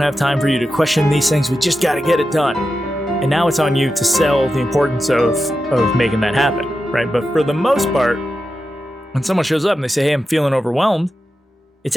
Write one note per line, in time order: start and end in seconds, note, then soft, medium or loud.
0.00 0.95 C2 loud
0.00 0.11 G3 medium
0.00 0.69 C4 medium
0.00 0.25 D#4 medium
0.00 1.01 G4 medium
0.00 0.68 C6 medium
0.00 1.02 D6 loud
0.11 0.33 G3 medium
0.25 0.36 D#4 medium
0.37 0.63 G3 medium
0.37 0.53 D#4 medium
0.37 0.98 D#5 medium
0.54 0.79 D#4 medium
0.69 0.93 C4 medium
0.84 0.99 D#4 medium
0.97 2.52 C2 loud
0.97 2.01 G#4 loud
0.97 2.04 G#5 loud
1.13 1.35 F4 medium
1.26 1.48 C4 medium
1.39 1.61 G#3 medium
1.53 1.74 C3 medium
1.67 1.87 F4 medium
1.79 2.00 G#3 medium
1.92 2.12 F4 medium
2.03 2.26 G#3 medium
2.03 2.53 C5 medium
2.03 2.56 C6 loud
2.18 2.39 F4 medium
2.31 2.52 C4 medium
2.45 2.57 F4 medium
2.55 4.10 C2 loud
2.55 3.04 B4 medium
2.55 3.07 B5 loud
2.70 2.90 F4 medium
2.83 3.03 D4 medium
2.96 3.16 G3 medium
3.07 3.29 G2 medium
3.07 3.20 F4 medium
3.07 3.60 F5 loud
3.22 3.42 F4 medium
3.33 3.55 G3 medium
3.47 3.68 F4 medium
3.58 3.82 G3 medium
3.58 4.10 G4 medium
3.58 4.14 G5 loud
3.74 3.96 F4 medium
3.88 4.09 D4 medium
4.02 4.15 F4 medium
4.13 5.74 C2 loud
4.13 5.17 C5 loud
4.13 5.21 C6 loud
4.28 4.49 D#4 medium
4.41 4.62 G4 medium
4.54 4.75 C4 medium
4.67 4.89 G3 medium
4.81 5.02 D#4 medium
4.94 5.16 G3 medium
5.08 5.30 D#4 medium
5.19 5.43 G3 medium
5.19 5.73 D5 loud
5.19 5.77 D6 loud
5.35 5.58 D#4 medium
5.49 5.72 C4 loud
5.64 5.78 D#4 loud
5.76 7.73 C2 loud
5.76 6.33 C5 loud
5.76 6.36 C6 loud
5.93 6.16 F4 medium
6.07 6.31 C4 medium
6.22 6.46 G#3 medium
6.35 6.63 C3 medium
6.35 6.52 F4 medium
6.35 7.03 F5 loud
6.54 6.80 F4 medium
6.69 6.96 G#3 medium
6.86 7.14 F4 medium
7.04 7.33 G#3 medium
7.22 7.51 F4 medium
7.40 7.69 C4 medium
7.58 7.76 F4 medium
7.76 11.21 C2 loud
7.76 11.22 G2 medium
7.76 11.22 G3 medium
7.76 11.23 C4 medium
7.76 11.23 D#4 medium
7.76 11.23 G4 medium
7.76 11.21 C5 medium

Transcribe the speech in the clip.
have time for you to question these things. We just got to get it done. And now it's on you to sell the importance of, of making that happen, right? But for the most part, when someone shows up and they say, hey, I'm feeling overwhelmed, it's